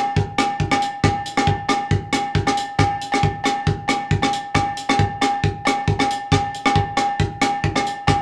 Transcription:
0.16 kick
0.38 cross-stick, closed hi-hat, low agogo
0.60 kick
0.71 cross-stick, low agogo
0.82 closed hi-hat
1.04 kick, cross-stick, low agogo
1.26 closed hi-hat
1.37 cross-stick, low agogo
1.47 kick
1.69 cross-stick, closed hi-hat, low agogo
1.91 kick
2.13 cross-stick, closed hi-hat, low agogo
2.35 kick
2.47 cross-stick, low agogo
2.57 closed hi-hat
2.79 kick, cross-stick, low agogo
3.01 closed hi-hat
3.12 cross-stick, low agogo
3.23 kick
3.44 cross-stick, closed hi-hat, low agogo
3.67 kick
3.88 cross-stick, closed hi-hat, low agogo
4.11 kick
4.22 cross-stick, low agogo
4.33 closed hi-hat
4.55 kick, cross-stick, low agogo
4.77 closed hi-hat
4.89 cross-stick, low agogo
4.99 kick
5.21 cross-stick, closed hi-hat, low agogo
5.44 kick
5.65 cross-stick, closed hi-hat, low agogo
5.88 kick
5.99 cross-stick, low agogo
6.10 closed hi-hat
6.32 kick, cross-stick, low agogo
6.54 closed hi-hat
6.66 cross-stick, low agogo
6.76 kick
6.97 cross-stick, closed hi-hat, low agogo
7.20 kick
7.42 cross-stick, closed hi-hat, low agogo
7.64 kick
7.76 cross-stick, low agogo
7.86 closed hi-hat
8.07 kick, cross-stick, low agogo

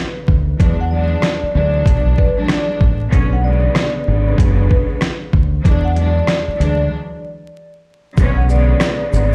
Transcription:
Already playing: C#3 D3 G#3 B3
0.28 D2, kick
0.59 E2 E3 F#3 G#3 D4, kick, closed hi-hat
0.81 F#5
0.91 E3 F#3 G#3 D4 D5
1.22 cross-stick, snare, closed hi-hat
1.43 muted fingered electric bass stroke
1.54 D2 E3 F#3 G#3 D4
1.86 B1, kick, closed hi-hat
2.18 B4, kick
2.35 E3 F#3 G#3 D4
2.48 cross-stick, snare, closed hi-hat
2.81 A1, kick
3.09 B1 D3 G#3 B3 C#4, kick, closed hi-hat
3.33 F#5
3.41 C#3 D3 G#3 B3 D5
3.75 cross-stick, snare, closed hi-hat
4.07 G#1 C#3 D3 G#3 B3
4.38 F#1, kick, closed hi-hat
4.70 B4, kick
5.01 cross-stick, snare, closed hi-hat
5.33 D2, kick
5.63 E2 E3 F#3 G#3 D4, kick, closed hi-hat
5.85 F#5
5.95 E3 F#3 G#3 D4 D5, closed hi-hat
6.27 cross-stick, snare, closed hi-hat
6.48 muted fingered electric bass stroke
6.58 D2 E3 F#3 G#3 D4, closed hi-hat
8.17 B1 D3 G#3 B3 C#4, kick, closed hi-hat, shaker
8.37 F#5
8.48 C#3 D3 G#3 B3 D5, shaker
8.80 cross-stick, snare, closed hi-hat, shaker
9.10 G#1 C#3 D3 G#3 B3, shaker

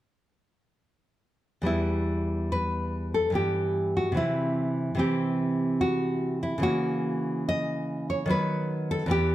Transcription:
1.62 E2 G3 B3
1.66 E4
2.52 B4
3.14 A4
3.30 G2 E3 B3
3.35 G4
3.97 F#4
4.12 C3 E3 C4
4.17 E4
4.95 C3 E3 C4
4.99 G4
5.81 F#4
6.43 E4
6.58 C#3 E3
6.62 A#3 F#4
7.49 D#5
8.10 C#5
8.26 D#3 F#3 B3
8.30 B4
8.91 A4
9.06 E2 E3 B3
9.11 G4

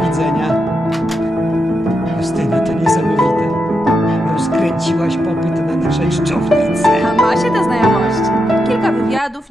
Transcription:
Already playing: C2 A4 A5
0.00 E3
0.17 E4
0.34 A3
0.50 E4 E5
0.67 E3
0.85 E4
1.02 A3
1.19 E4
1.37 E3
1.52 E4
1.69 A3
1.86 B1
2.02 E3
2.18 E4
2.34 G#3
2.52 E4 E5
2.69 E3
2.86 E4 A4 A5
3.03 G#3
3.19 E4 B4 B5
3.37 E3
3.53 E4
3.69 G#3
3.86 A1 A2 A4 A5
4.03 E3
4.20 E4
4.36 C4
4.52 E4 E5
4.70 E3
4.86 E4
5.03 C4
5.19 E4
5.37 E3
5.52 E4
5.69 C4
5.85 D2
6.02 F3
6.18 E4
6.35 A3
6.51 D4 E4 D5
6.68 F3
6.84 E4 A4 A5
7.02 A3
7.19 E4 B4 B5
7.34 F3
7.52 E4
7.67 A3
7.82 C2 C3 A4 A5
8.00 A3
8.17 E4
8.33 A3
8.49 E4 E5
8.67 A3
8.83 E4
9.00 A3
9.15 E4

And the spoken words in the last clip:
widzenia. Justyna, to niesamowite. Rozkręciłaś popyt na nasze dżdżownice. A macie te znajomości. Kilka wywiadów,